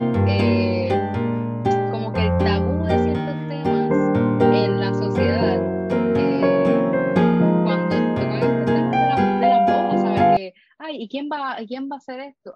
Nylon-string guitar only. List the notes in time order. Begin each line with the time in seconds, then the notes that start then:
Already playing: C3 A#3 D#4 F4
0.14 G2
0.39 A#3 D#4 F4
0.90 G#3 D4 G4
1.14 A#2
1.65 G#3 D4 G4
2.15 F2
2.40 G#3 D4 G4
2.89 A#3 D4 G4
3.15 D#3
3.65 A#3 D4 G4
4.15 A#2
4.40 A#3 D4 G4
5.15 F#2 E3 A#3 C4
5.90 E3 A#3 C4
6.15 C#3
6.65 E3 A#3 C4
7.16 F3 A#3 D#4 G#4
7.91 A#3 D#4 G#4
8.16 C3
8.41 A#3 D#4 G#4
8.67 A#3 D#4 G#4
9.16 G3 B3 F4 G#4
9.67 B3 F4 G#4
10.17 D3 B3 F4 G#4